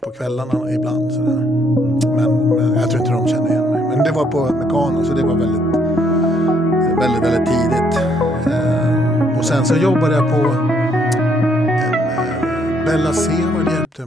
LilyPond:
<<
  \new Staff \with { instrumentName = "Synth pluck" } { \time 4/4 \key b \major \tempo 4 = 121 cis''8 b'2 cis'4 b'8~ | b'8 cis''8 b'2. | e''8 fis'2 gis4 fis'8~ | fis'8 e''8 fis'2. |
cis''8 b'2 cis'4 b'8~ | b'8 cis''8 b'2. | e''8 fis'2 gis4 fis'8 | }
  \new Staff \with { instrumentName = "Clean electric guitar" } { \time 4/4 \key b \major r4 dis'2~ dis'8 cis'8 | dis'4. e'8 fis'8 dis'8 dis'8 fis'8 | r4 e'2~ e'8 dis'8 | e'4. fis'8 gis'8 e'8 e'8 gis'8 |
r4 dis'2~ dis'8 cis'8 | dis'4. e'8 fis'8 dis'8 dis'8 fis'8 | r4 e'2~ e'8 dis'8 | }
  \new Staff \with { instrumentName = "Ambient pad" } { \clef bass \time 4/4 \key b \major <ais, b, cis' dis'>1~ | <ais, b, cis' dis'>1 | <e, e gis fis'>1~ | <e, e gis fis'>1 |
<ais, b, cis' dis'>1~ | <ais, b, cis' dis'>1 | <e, e gis fis'>1 | }
>>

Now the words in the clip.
på kvällarna ibland. Så där. Men, men jag tror inte de känner igen mig. Men det var på Mekano, så det var väldigt, väldigt, väldigt tidigt. Ehm, och sen så jobbade jag på en eh, Bella Sevard hjälpte